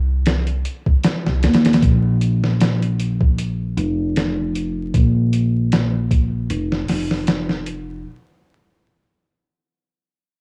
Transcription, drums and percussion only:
0.26 snare, closed hi-hat
0.47 closed hi-hat
0.65 closed hi-hat
0.86 kick
1.03 snare, closed hi-hat
1.26 snare
1.43 snare, closed hi-hat
1.54 snare, closed hi-hat
1.65 snare, closed hi-hat
1.73 snare, closed hi-hat
1.82 kick, closed hi-hat
2.21 closed hi-hat
2.44 snare
2.60 snare, closed hi-hat
2.82 closed hi-hat
3.00 closed hi-hat
3.21 kick
3.38 closed hi-hat
3.78 closed hi-hat
4.16 snare, closed hi-hat
4.55 closed hi-hat
4.94 kick, closed hi-hat
5.33 closed hi-hat
5.72 snare, closed hi-hat
6.11 kick, closed hi-hat
6.50 closed hi-hat
6.72 snare
6.88 snare, open hi-hat
7.11 snare
7.27 snare, closed hi-hat
7.49 snare
7.66 closed hi-hat

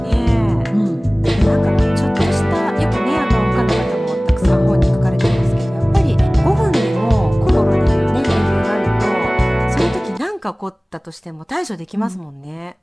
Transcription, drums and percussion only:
0.10 kick, shaker
0.27 kick, closed hi-hat, shaker
0.49 shaker
0.66 finger snap, shaker
0.86 shaker
1.04 shaker
1.24 snare, shaker
1.39 kick, closed hi-hat, shaker
1.63 shaker
1.79 kick, closed hi-hat
2.00 shaker
2.15 finger snap, closed hi-hat, shaker
2.20 snare
2.39 shaker
2.55 closed hi-hat, shaker
2.76 shaker
2.91 closed hi-hat, shaker
3.14 shaker
3.30 kick, closed hi-hat, shaker
3.52 shaker
3.69 finger snap, snare, closed hi-hat, shaker
3.89 shaker
4.07 closed hi-hat, shaker
4.27 kick, shaker
4.43 kick, closed hi-hat, shaker
4.67 shaker
4.82 kick, closed hi-hat
5.04 shaker
5.19 finger snap, closed hi-hat, shaker
5.24 snare
5.43 shaker
5.59 closed hi-hat, shaker
5.80 shaker
5.95 kick, closed hi-hat, shaker
6.18 kick, shaker
6.34 kick, closed hi-hat, shaker
6.57 shaker
6.74 finger snap, snare, closed hi-hat, shaker
6.93 shaker
7.11 kick, closed hi-hat, shaker
7.32 shaker
7.47 kick, closed hi-hat, shaker
7.71 shaker
7.87 kick, closed hi-hat
8.07 shaker
8.24 finger snap, closed hi-hat, shaker
8.29 snare
8.46 shaker
8.63 closed hi-hat, shaker
8.84 shaker
9.00 closed hi-hat, shaker
9.22 shaker
9.39 kick, closed hi-hat, shaker
9.60 shaker
9.77 finger snap, snare, closed hi-hat, shaker
9.97 shaker

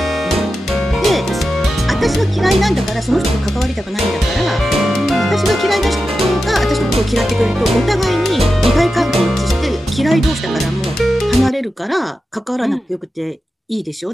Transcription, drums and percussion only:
0.31 snare, hi-hat pedal, ride
0.54 ride
0.67 snare, ride
0.91 kick
1.04 snare, hi-hat pedal, ride
1.27 ride
1.41 ride
1.64 kick, crash
1.77 hi-hat pedal
2.14 ride
2.51 snare, hi-hat pedal, ride
2.63 snare
2.75 snare
2.88 ride
3.24 snare, hi-hat pedal, ride
3.48 ride
3.61 ride
3.99 snare, hi-hat pedal, ride
4.22 kick, crash
4.58 kick
4.72 snare, hi-hat pedal, ride
4.95 ride
5.08 ride
5.45 snare, hi-hat pedal, ride
5.58 snare
5.70 snare
5.83 ride
5.95 snare
6.07 snare
6.19 snare, hi-hat pedal, ride
6.42 ride
6.56 ride
6.92 snare, hi-hat pedal, ride
7.16 snare, ride
7.29 ride
7.66 snare, hi-hat pedal, ride
8.03 ride
8.26 ride
8.39 snare, hi-hat pedal
8.63 snare, ride
9.13 snare, hi-hat pedal, ride
9.37 ride
9.50 ride
9.87 hi-hat pedal, mid tom
9.99 mid tom
10.11 mid tom
10.23 kick, crash
10.60 hi-hat pedal, ride
10.84 snare, ride
10.97 ride
11.20 ride
11.33 snare, hi-hat pedal, ride

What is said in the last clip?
うーん、で確かにね。私は嫌いなんだから、その人と関わりたくないんだから、うん、私が嫌いな人が私のことを嫌ってくれると、お互いに利害関係一致して、嫌い同士だからもう離れるから、関わらなくてよくていいでしょ。